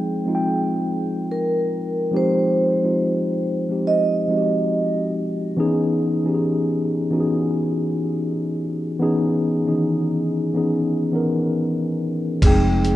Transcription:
Already playing: F3 G#3 C4 D#4 G#4 G5
0.25 F3 G#3 C4 D#4 F4
0.35 G5
1.31 A#4
2.11 F3 G#3 C4 D#4 G4
2.17 C5
2.82 F3 G#3 C4 D#4 F4
3.69 F3 G#3 C4 D#4 G4
3.87 D#5
4.28 F3 G#3 C4 D#4 F#4
4.38 G4
5.57 E3 B3 C#4 D#4 G#4
6.24 E3 B3 C#4 D#4 G4
6.34 G#4
7.11 E3 B3 C#4 D#4 F#4
7.20 G#4
8.99 E3 B3 C#4 D#4 G#4
9.65 D#3 B3 C#4 D#4 G#4
9.72 E3
10.54 E3 B3 C#4 D#4 G#4
11.12 E3 B3 C#4 D#4 A#4
12.42 F1 F3 G#3 C4 G#4, kick, closed hi-hat, crash
12.46 D#4 G5
12.85 closed hi-hat

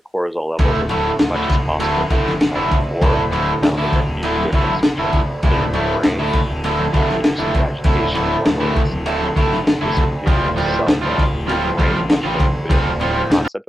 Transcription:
0.58 D1 A2 D3 A3 E4, kick, ride
0.89 A2 D3 A3 E4, ride, high conga, low conga
1.19 D2 D3, muted overdriven electric guitar stroke, snare, ride
1.35 A2 D3 A3 E4
1.49 kick, ride
1.65 D1
1.80 A2 D3 A3 E4, ride
1.84 D3
1.96 high conga
2.10 G1 A2 D3 A3 E4, kick, ride, low conga
2.26 snare, high conga
2.41 D2, snare, ride
2.55 F1 A2 D3 A3 E4
2.71 kick, ride
3.01 D1 A2 D3 A3 E4, kick, ride
3.06 A2
3.31 A2 D3 A3 E4, ride, high conga, low conga
3.61 D2, muted overdriven electric guitar stroke, snare, ride
3.67 D3
3.78 A2 D3 A3 E4
3.92 kick, ride, low conga
4.07 D1
4.23 A2 D3 A3 E4, ride
4.31 D3
4.37 high conga
4.52 G1 A2 D3 A3 E4, kick, ride, low conga
4.68 high conga
4.83 snare, ride
4.93 D2
4.98 F1 A2 D3 A3 E4
5.13 kick, ride, low conga
5.43 D1 A2 D3 A3 E4, kick, ride
5.54 A2
5.73 A2 D3 A3 E4, ride, high conga, low conga
6.03 D2, muted overdriven electric guitar stroke, snare, ride
6.17 A2 D3 A3 E4
6.33 kick, ride, low conga
6.49 D1
6.64 A2 D3 A3 E4, ride
6.78 D3, high conga
6.93 G1 A2 D3 A3 E4, kick, ride, low conga
7.09 snare, high conga
7.24 snare, ride
7.38 F1 D2 A2 D3 A3 E4
7.55 kick, ride, low conga
7.84 D1 A2 D3 A3 E4, kick, ride
8.02 A2
8.14 A2 D3 A3 E4, ride, high conga, low conga
8.45 D2, muted overdriven electric guitar stroke, snare, ride, high conga
8.60 A2 D3 A3 E4
8.75 kick, ride, low conga
8.90 D1, high conga
9.06 A2 D3 A3 E4, ride
9.21 high conga
9.26 D3
9.36 G1 A2 D3 A3 E4, kick, ride, low conga
9.51 snare, high conga
9.67 snare, ride
9.81 F1 A2 D3 A3 E4
9.86 D2
9.97 kick, ride, low conga
10.26 D1 F3 G3 C4 F4, kick, ride
10.48 A2
10.56 F3 G3 C4 F4, ride, high conga, low conga
10.87 D2, muted overdriven electric guitar stroke, snare, ride
11.03 F3 G3 C4 F4
11.10 D3
11.18 kick, ride
11.32 D1
11.47 F3 G3 C4 F4, ride
11.63 high conga
11.72 D3
11.78 A1 F3 G3 C4 F4, kick, ride, low conga
11.93 high conga
12.10 snare, ride
12.23 A1 F3 G3 C4 F4
12.35 D2, low conga
12.40 kick, ride
12.70 D1 F3 G3 C4 F4, kick, ride
12.98 A2 F3 G3 C4 F4, ride, high conga, low conga
13.30 D2, muted overdriven electric guitar stroke, snare, ride
13.45 C4 F4

